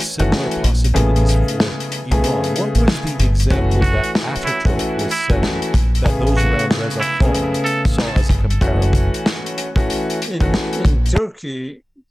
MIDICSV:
0, 0, Header, 1, 5, 480
1, 0, Start_track
1, 0, Key_signature, 3, "minor"
1, 0, Tempo, 638298
1, 715, Time_signature, 4, 2, 24, 8
1, 8414, End_track
2, 0, Start_track
2, 0, Title_t, "Muted trumpet"
2, 0, Program_c, 0, 59
2, 2869, Note_on_c, 0, 66, 77
2, 3088, Note_off_c, 0, 66, 0
2, 3343, Note_on_c, 0, 64, 79
2, 3481, Note_off_c, 0, 64, 0
2, 3845, Note_on_c, 0, 64, 81
2, 3973, Note_off_c, 0, 64, 0
2, 4789, Note_on_c, 0, 66, 84
2, 5008, Note_off_c, 0, 66, 0
2, 5266, Note_on_c, 0, 64, 85
2, 5403, Note_off_c, 0, 64, 0
2, 5747, Note_on_c, 0, 69, 80
2, 5883, Note_off_c, 0, 69, 0
2, 8414, End_track
3, 0, Start_track
3, 0, Title_t, "Upright piano"
3, 0, Program_c, 1, 0
3, 145, Note_on_c, 1, 52, 94
3, 146, Note_on_c, 1, 57, 85
3, 148, Note_on_c, 1, 61, 83
3, 150, Note_on_c, 1, 66, 104
3, 454, Note_off_c, 1, 52, 0
3, 455, Note_off_c, 1, 57, 0
3, 456, Note_off_c, 1, 61, 0
3, 457, Note_off_c, 1, 66, 0
3, 705, Note_on_c, 1, 49, 91
3, 707, Note_on_c, 1, 57, 81
3, 709, Note_on_c, 1, 59, 82
3, 711, Note_on_c, 1, 68, 94
3, 1495, Note_off_c, 1, 49, 0
3, 1496, Note_off_c, 1, 57, 0
3, 1497, Note_off_c, 1, 59, 0
3, 1498, Note_off_c, 1, 68, 0
3, 1587, Note_on_c, 1, 49, 92
3, 1589, Note_on_c, 1, 57, 79
3, 1591, Note_on_c, 1, 59, 79
3, 1593, Note_on_c, 1, 68, 104
3, 2451, Note_off_c, 1, 49, 0
3, 2452, Note_off_c, 1, 57, 0
3, 2453, Note_off_c, 1, 59, 0
3, 2453, Note_off_c, 1, 68, 0
3, 2637, Note_on_c, 1, 52, 91
3, 2639, Note_on_c, 1, 57, 86
3, 2640, Note_on_c, 1, 61, 82
3, 2642, Note_on_c, 1, 66, 106
3, 3421, Note_off_c, 1, 52, 0
3, 3422, Note_off_c, 1, 57, 0
3, 3423, Note_off_c, 1, 61, 0
3, 3423, Note_off_c, 1, 66, 0
3, 3499, Note_on_c, 1, 52, 90
3, 3501, Note_on_c, 1, 57, 83
3, 3502, Note_on_c, 1, 61, 85
3, 3504, Note_on_c, 1, 66, 101
3, 3811, Note_off_c, 1, 52, 0
3, 3812, Note_off_c, 1, 57, 0
3, 3813, Note_off_c, 1, 61, 0
3, 3814, Note_off_c, 1, 66, 0
3, 3985, Note_on_c, 1, 52, 93
3, 3987, Note_on_c, 1, 57, 84
3, 3989, Note_on_c, 1, 61, 80
3, 3990, Note_on_c, 1, 66, 103
3, 4294, Note_off_c, 1, 52, 0
3, 4295, Note_off_c, 1, 57, 0
3, 4296, Note_off_c, 1, 61, 0
3, 4297, Note_off_c, 1, 66, 0
3, 4545, Note_on_c, 1, 49, 91
3, 4547, Note_on_c, 1, 57, 79
3, 4548, Note_on_c, 1, 59, 80
3, 4550, Note_on_c, 1, 68, 94
3, 5335, Note_off_c, 1, 49, 0
3, 5336, Note_off_c, 1, 57, 0
3, 5336, Note_off_c, 1, 59, 0
3, 5338, Note_off_c, 1, 68, 0
3, 5426, Note_on_c, 1, 49, 95
3, 5429, Note_on_c, 1, 57, 80
3, 5430, Note_on_c, 1, 59, 82
3, 5433, Note_on_c, 1, 68, 101
3, 6290, Note_off_c, 1, 49, 0
3, 6291, Note_off_c, 1, 57, 0
3, 6292, Note_off_c, 1, 59, 0
3, 6293, Note_off_c, 1, 68, 0
3, 6476, Note_on_c, 1, 52, 91
3, 6478, Note_on_c, 1, 57, 86
3, 6480, Note_on_c, 1, 61, 87
3, 6482, Note_on_c, 1, 66, 107
3, 7260, Note_off_c, 1, 52, 0
3, 7262, Note_off_c, 1, 57, 0
3, 7262, Note_off_c, 1, 61, 0
3, 7263, Note_off_c, 1, 66, 0
3, 7339, Note_on_c, 1, 52, 89
3, 7341, Note_on_c, 1, 57, 86
3, 7342, Note_on_c, 1, 61, 88
3, 7344, Note_on_c, 1, 66, 103
3, 7651, Note_off_c, 1, 52, 0
3, 7652, Note_off_c, 1, 57, 0
3, 7653, Note_off_c, 1, 61, 0
3, 7654, Note_off_c, 1, 66, 0
3, 7825, Note_on_c, 1, 52, 96
3, 7828, Note_on_c, 1, 57, 85
3, 7830, Note_on_c, 1, 61, 82
3, 7831, Note_on_c, 1, 66, 100
3, 8135, Note_off_c, 1, 52, 0
3, 8136, Note_off_c, 1, 57, 0
3, 8137, Note_off_c, 1, 61, 0
3, 8138, Note_off_c, 1, 66, 0
3, 8385, Note_on_c, 1, 49, 91
3, 8387, Note_on_c, 1, 57, 82
3, 8389, Note_on_c, 1, 59, 83
3, 8391, Note_on_c, 1, 68, 99
3, 8414, Note_off_c, 1, 49, 0
3, 8414, Note_off_c, 1, 57, 0
3, 8414, Note_off_c, 1, 59, 0
3, 8414, Note_off_c, 1, 68, 0
3, 8414, End_track
4, 0, Start_track
4, 0, Title_t, "Fingered electric bass"
4, 0, Program_c, 2, 33
4, 147, Note_on_c, 2, 30, 90
4, 228, Note_off_c, 2, 30, 0
4, 480, Note_on_c, 2, 34, 93
4, 693, Note_off_c, 2, 34, 0
4, 719, Note_on_c, 2, 33, 108
4, 1064, Note_off_c, 2, 33, 0
4, 1587, Note_on_c, 2, 35, 85
4, 1668, Note_off_c, 2, 35, 0
4, 2066, Note_on_c, 2, 33, 84
4, 2148, Note_off_c, 2, 33, 0
4, 2400, Note_on_c, 2, 31, 90
4, 2613, Note_off_c, 2, 31, 0
4, 2639, Note_on_c, 2, 30, 104
4, 2984, Note_off_c, 2, 30, 0
4, 3500, Note_on_c, 2, 33, 86
4, 3584, Note_off_c, 2, 33, 0
4, 3986, Note_on_c, 2, 30, 91
4, 4068, Note_off_c, 2, 30, 0
4, 4319, Note_on_c, 2, 34, 93
4, 4532, Note_off_c, 2, 34, 0
4, 4558, Note_on_c, 2, 33, 102
4, 4903, Note_off_c, 2, 33, 0
4, 5420, Note_on_c, 2, 35, 84
4, 5504, Note_off_c, 2, 35, 0
4, 5906, Note_on_c, 2, 33, 84
4, 5988, Note_off_c, 2, 33, 0
4, 6239, Note_on_c, 2, 31, 93
4, 6452, Note_off_c, 2, 31, 0
4, 6479, Note_on_c, 2, 30, 108
4, 6824, Note_off_c, 2, 30, 0
4, 7340, Note_on_c, 2, 33, 88
4, 7425, Note_off_c, 2, 33, 0
4, 7827, Note_on_c, 2, 30, 93
4, 7908, Note_off_c, 2, 30, 0
4, 8159, Note_on_c, 2, 34, 94
4, 8373, Note_off_c, 2, 34, 0
4, 8414, End_track
5, 0, Start_track
5, 0, Title_t, "Drums"
5, 2, Note_on_c, 9, 42, 72
5, 77, Note_off_c, 9, 42, 0
5, 146, Note_on_c, 9, 42, 56
5, 222, Note_off_c, 9, 42, 0
5, 243, Note_on_c, 9, 38, 102
5, 318, Note_off_c, 9, 38, 0
5, 387, Note_on_c, 9, 42, 56
5, 462, Note_off_c, 9, 42, 0
5, 482, Note_on_c, 9, 42, 81
5, 557, Note_off_c, 9, 42, 0
5, 634, Note_on_c, 9, 42, 52
5, 710, Note_off_c, 9, 42, 0
5, 721, Note_on_c, 9, 42, 98
5, 796, Note_off_c, 9, 42, 0
5, 872, Note_on_c, 9, 42, 47
5, 947, Note_off_c, 9, 42, 0
5, 969, Note_on_c, 9, 42, 70
5, 1044, Note_off_c, 9, 42, 0
5, 1115, Note_on_c, 9, 42, 54
5, 1190, Note_off_c, 9, 42, 0
5, 1203, Note_on_c, 9, 38, 107
5, 1278, Note_off_c, 9, 38, 0
5, 1356, Note_on_c, 9, 42, 50
5, 1432, Note_off_c, 9, 42, 0
5, 1442, Note_on_c, 9, 42, 74
5, 1518, Note_off_c, 9, 42, 0
5, 1591, Note_on_c, 9, 42, 57
5, 1666, Note_off_c, 9, 42, 0
5, 1684, Note_on_c, 9, 42, 91
5, 1759, Note_off_c, 9, 42, 0
5, 1833, Note_on_c, 9, 42, 54
5, 1908, Note_off_c, 9, 42, 0
5, 1923, Note_on_c, 9, 42, 69
5, 1998, Note_off_c, 9, 42, 0
5, 2067, Note_on_c, 9, 42, 57
5, 2142, Note_off_c, 9, 42, 0
5, 2164, Note_on_c, 9, 38, 105
5, 2239, Note_off_c, 9, 38, 0
5, 2307, Note_on_c, 9, 42, 57
5, 2382, Note_off_c, 9, 42, 0
5, 2403, Note_on_c, 9, 42, 82
5, 2478, Note_off_c, 9, 42, 0
5, 2555, Note_on_c, 9, 42, 51
5, 2630, Note_off_c, 9, 42, 0
5, 2636, Note_on_c, 9, 36, 122
5, 2641, Note_on_c, 9, 42, 94
5, 2711, Note_off_c, 9, 36, 0
5, 2716, Note_off_c, 9, 42, 0
5, 2792, Note_on_c, 9, 42, 46
5, 2868, Note_off_c, 9, 42, 0
5, 2875, Note_on_c, 9, 36, 87
5, 2889, Note_on_c, 9, 42, 69
5, 2951, Note_off_c, 9, 36, 0
5, 2964, Note_off_c, 9, 42, 0
5, 3035, Note_on_c, 9, 42, 55
5, 3110, Note_off_c, 9, 42, 0
5, 3122, Note_on_c, 9, 38, 107
5, 3198, Note_off_c, 9, 38, 0
5, 3276, Note_on_c, 9, 42, 51
5, 3351, Note_off_c, 9, 42, 0
5, 3362, Note_on_c, 9, 42, 73
5, 3437, Note_off_c, 9, 42, 0
5, 3497, Note_on_c, 9, 36, 99
5, 3511, Note_on_c, 9, 42, 56
5, 3573, Note_off_c, 9, 36, 0
5, 3586, Note_off_c, 9, 42, 0
5, 3603, Note_on_c, 9, 42, 93
5, 3678, Note_off_c, 9, 42, 0
5, 3753, Note_on_c, 9, 42, 57
5, 3828, Note_off_c, 9, 42, 0
5, 3843, Note_on_c, 9, 42, 69
5, 3918, Note_off_c, 9, 42, 0
5, 3983, Note_on_c, 9, 36, 97
5, 3987, Note_on_c, 9, 42, 57
5, 4059, Note_off_c, 9, 36, 0
5, 4062, Note_off_c, 9, 42, 0
5, 4084, Note_on_c, 9, 38, 104
5, 4159, Note_off_c, 9, 38, 0
5, 4227, Note_on_c, 9, 42, 57
5, 4302, Note_off_c, 9, 42, 0
5, 4316, Note_on_c, 9, 36, 92
5, 4323, Note_on_c, 9, 42, 81
5, 4391, Note_off_c, 9, 36, 0
5, 4398, Note_off_c, 9, 42, 0
5, 4474, Note_on_c, 9, 42, 52
5, 4550, Note_off_c, 9, 42, 0
5, 4556, Note_on_c, 9, 36, 118
5, 4562, Note_on_c, 9, 42, 98
5, 4631, Note_off_c, 9, 36, 0
5, 4637, Note_off_c, 9, 42, 0
5, 4713, Note_on_c, 9, 42, 48
5, 4788, Note_off_c, 9, 42, 0
5, 4809, Note_on_c, 9, 42, 72
5, 4884, Note_off_c, 9, 42, 0
5, 4956, Note_on_c, 9, 42, 56
5, 5031, Note_off_c, 9, 42, 0
5, 5043, Note_on_c, 9, 38, 104
5, 5118, Note_off_c, 9, 38, 0
5, 5196, Note_on_c, 9, 42, 52
5, 5271, Note_off_c, 9, 42, 0
5, 5283, Note_on_c, 9, 42, 72
5, 5358, Note_off_c, 9, 42, 0
5, 5418, Note_on_c, 9, 36, 100
5, 5431, Note_on_c, 9, 42, 57
5, 5493, Note_off_c, 9, 36, 0
5, 5506, Note_off_c, 9, 42, 0
5, 5524, Note_on_c, 9, 42, 89
5, 5599, Note_off_c, 9, 42, 0
5, 5673, Note_on_c, 9, 42, 54
5, 5748, Note_off_c, 9, 42, 0
5, 5763, Note_on_c, 9, 42, 70
5, 5838, Note_off_c, 9, 42, 0
5, 5904, Note_on_c, 9, 36, 101
5, 5907, Note_on_c, 9, 42, 58
5, 5979, Note_off_c, 9, 36, 0
5, 5983, Note_off_c, 9, 42, 0
5, 6004, Note_on_c, 9, 38, 102
5, 6079, Note_off_c, 9, 38, 0
5, 6137, Note_on_c, 9, 36, 97
5, 6147, Note_on_c, 9, 42, 58
5, 6212, Note_off_c, 9, 36, 0
5, 6222, Note_off_c, 9, 42, 0
5, 6236, Note_on_c, 9, 36, 94
5, 6243, Note_on_c, 9, 42, 84
5, 6312, Note_off_c, 9, 36, 0
5, 6318, Note_off_c, 9, 42, 0
5, 6395, Note_on_c, 9, 42, 51
5, 6470, Note_off_c, 9, 42, 0
5, 6476, Note_on_c, 9, 36, 117
5, 6482, Note_on_c, 9, 42, 98
5, 6551, Note_off_c, 9, 36, 0
5, 6557, Note_off_c, 9, 42, 0
5, 6633, Note_on_c, 9, 42, 45
5, 6708, Note_off_c, 9, 42, 0
5, 6716, Note_on_c, 9, 36, 87
5, 6729, Note_on_c, 9, 42, 70
5, 6791, Note_off_c, 9, 36, 0
5, 6804, Note_off_c, 9, 42, 0
5, 6875, Note_on_c, 9, 42, 57
5, 6950, Note_off_c, 9, 42, 0
5, 6963, Note_on_c, 9, 38, 105
5, 7038, Note_off_c, 9, 38, 0
5, 7116, Note_on_c, 9, 42, 52
5, 7192, Note_off_c, 9, 42, 0
5, 7203, Note_on_c, 9, 42, 75
5, 7278, Note_off_c, 9, 42, 0
5, 7338, Note_on_c, 9, 36, 99
5, 7351, Note_on_c, 9, 42, 56
5, 7413, Note_off_c, 9, 36, 0
5, 7427, Note_off_c, 9, 42, 0
5, 7444, Note_on_c, 9, 42, 92
5, 7520, Note_off_c, 9, 42, 0
5, 7594, Note_on_c, 9, 42, 56
5, 7669, Note_off_c, 9, 42, 0
5, 7684, Note_on_c, 9, 42, 73
5, 7759, Note_off_c, 9, 42, 0
5, 7824, Note_on_c, 9, 36, 100
5, 7828, Note_on_c, 9, 42, 58
5, 7900, Note_off_c, 9, 36, 0
5, 7903, Note_off_c, 9, 42, 0
5, 7925, Note_on_c, 9, 38, 105
5, 8000, Note_off_c, 9, 38, 0
5, 8067, Note_on_c, 9, 42, 57
5, 8142, Note_off_c, 9, 42, 0
5, 8157, Note_on_c, 9, 36, 92
5, 8163, Note_on_c, 9, 42, 80
5, 8232, Note_off_c, 9, 36, 0
5, 8238, Note_off_c, 9, 42, 0
5, 8315, Note_on_c, 9, 42, 54
5, 8390, Note_off_c, 9, 42, 0
5, 8414, End_track
0, 0, End_of_file